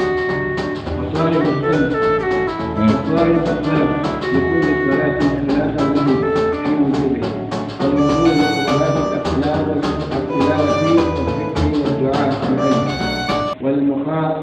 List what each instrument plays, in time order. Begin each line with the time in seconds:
Already playing: upright bass D2, recorder F#4
0.16 snare
0.27 upright bass C#2, hollow-body jazz guitar D3 F#3 B3 D4 G4, brush sweep, snare
0.57 upright bass D2, hollow-body jazz guitar D3 F#3 B3 D4 G4, snare, hi-hat pedal
0.74 snare
0.85 upright bass E2, hollow-body jazz guitar E3 B3 D4 G4, brush sweep, snare
1.15 hollow-body jazz guitar E3 B3 D4 G4, recorder E4, snare, hi-hat pedal
1.32 recorder E4, snare
1.41 upright bass C#2, hollow-body jazz guitar E3 B3 D4, recorder F#4, brush sweep, snare
1.45 hollow-body jazz guitar G4, recorder G4
1.62 recorder A4
1.72 upright bass B1, hollow-body jazz guitar E3 B3 D4 G4, recorder B4, snare, hi-hat pedal
1.90 recorder B4, snare
1.94 recorder A4
2.01 upright bass A1, hollow-body jazz guitar C#3 E3 A3 C#4 A4, brush sweep, snare
2.19 recorder F#4 G4
2.30 hollow-body jazz guitar C#3 E3 A3 C#4 A4, snare, hi-hat pedal
2.47 recorder E4, snare
2.59 upright bass E1, hollow-body jazz guitar C#3 E3 A3 C#4 A4, brush sweep, snare
2.76 recorder E4
2.87 hollow-body jazz guitar C#3 E3 A3 C#4 A4, snare, hi-hat pedal
3.04 recorder C#4, snare
3.16 upright bass B1, hollow-body jazz guitar B2 F#3 A3 D4 F#4, recorder D4, brush sweep, snare
3.34 recorder D4
3.45 hollow-body jazz guitar B2 F#3 A3 D4 F#4, recorder B4, snare, hi-hat pedal
3.62 recorder D4, snare
3.74 upright bass C#2, hollow-body jazz guitar B2 F#3 A3 D4 F#4, brush sweep, snare
4.03 upright bass D2, hollow-body jazz guitar B2 F#3 A3 D4 F#4, recorder E4, snare, hi-hat pedal
4.21 recorder F#4, snare
4.32 upright bass E2, hollow-body jazz guitar E3 F#3 B3 E4 G#4, brush sweep, snare
4.61 upright bass D2, hollow-body jazz guitar E3 F#3 B3 E4 G#4, snare, hi-hat pedal
4.91 upright bass C#2, hollow-body jazz guitar E3 F#3 B3 E4 G#4, brush sweep, snare
5.19 upright bass B1, hollow-body jazz guitar E3 F#3 B3 E4 G#4, snare, hi-hat pedal
5.48 upright bass A1, hollow-body jazz guitar C#3 E3 A3 C#4 G4, brush sweep, snare
5.78 hollow-body jazz guitar C#3 E3 A3 C#4 G4, recorder E4, snare, hi-hat pedal
5.95 recorder E4, snare
6.06 upright bass E2, hollow-body jazz guitar C#3 E3 A3 C#4 G4, recorder G4, brush sweep, snare
6.23 recorder A4
6.35 hollow-body jazz guitar C#3 E3 A3 C#4 G4, snare, hi-hat pedal
6.53 recorder D4, snare
6.64 upright bass D2, hollow-body jazz guitar D3 F#3 A3 C#4 F#4, brush sweep, snare
6.93 hollow-body jazz guitar D3 F#3 A3 C#4 F#4, snare, hi-hat pedal
7.22 upright bass A1, hollow-body jazz guitar D3 F#3 A3 C#4 F#4, brush sweep, snare
7.51 hollow-body jazz guitar D3 F#3 A3 C#4 F#4, snare, hi-hat pedal
7.68 snare
7.79 upright bass D2, hollow-body jazz guitar D3 F#3 B3 F#4 A4, brush sweep, snare
7.97 fiddle D5
8.08 upright bass B1, hollow-body jazz guitar D3 F#3 B3 F#4 A4, snare, hi-hat pedal
8.26 fiddle F#5, snare
8.38 upright bass A1, hollow-body jazz guitar D3 F#3 B3 F#4 A4, brush sweep, snare
8.67 upright bass C#2, hollow-body jazz guitar D3 F#3 B3 F#4 A4, fiddle D5, snare, hi-hat pedal
8.84 snare
8.95 upright bass D2, hollow-body jazz guitar D3 F#3 B3 D4 G4, brush sweep, snare
9.24 upright bass E2, hollow-body jazz guitar D3 F#3 B3 D4 G4, snare, hi-hat pedal
9.42 snare
9.53 upright bass F#2, hollow-body jazz guitar D3 F#3 B3 D4 G4, brush sweep, snare
9.82 upright bass D2, hollow-body jazz guitar D3 F#3 B3 D4 G4, snare, hi-hat pedal
9.99 snare
10.11 upright bass E2, hollow-body jazz guitar E3 B3 D4 G4, brush sweep, snare
10.29 fiddle B4
10.40 upright bass F#2, hollow-body jazz guitar E3 B3 D4 G4, snare, hi-hat pedal
10.57 fiddle D5, snare
10.68 upright bass G2, hollow-body jazz guitar E3 B3 D4 G4, brush sweep, snare
10.86 snare
10.97 upright bass E2, hollow-body jazz guitar E3 B3 D4 G4, fiddle B4, snare, hi-hat pedal
11.15 snare
11.26 upright bass A2, hollow-body jazz guitar C#3 E3 A3 C#4 A4, brush sweep, snare
11.55 upright bass E2, hollow-body jazz guitar C#3 E3 A3 C#4 A4, snare, hi-hat pedal
11.73 muted upright bass stroke, snare
11.84 upright bass C#2, hollow-body jazz guitar C#3 E3 A3 C#4 A4, brush sweep, snare
12.12 upright bass A1, hollow-body jazz guitar C#3 E3 A3 C#4 A4, snare, hi-hat pedal
12.30 snare
12.41 upright bass B1, hollow-body jazz guitar B2 F#3 A3 D4 F#4, brush sweep, snare
12.59 fiddle D5
12.70 upright bass C#2, hollow-body jazz guitar B2 F#3 A3 D4 F#4, snare, hi-hat pedal
12.88 fiddle F#5, snare
12.99 upright bass B1, hollow-body jazz guitar B2 F#3 A3 D4 F#4, brush sweep, snare
13.28 upright bass A1, hollow-body jazz guitar B2 F#3 A3 D4 F#4, fiddle D5, snare, hi-hat pedal
13.45 muted upright bass stroke, snare